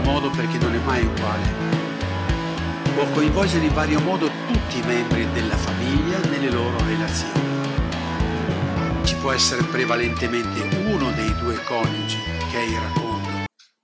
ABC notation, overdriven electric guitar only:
X:1
M:4/4
L:1/8
Q:1/4=107
K:Amix
V:1 name="Overdriven electric guitar" clef=bass
E, E, C A, E, A, C E, | E, E, C A, E, A, C E, | E, E, C A, E, A, C E, | E, E, C A, E, A, C E, |
z8 | z8 |]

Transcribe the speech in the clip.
modo perché non è mai uguale, può coinvolgere in vario modo tutti i membri della famiglia nelle loro relazioni. Ci può essere prevalentemente uno dei due coniugi che è iracondo,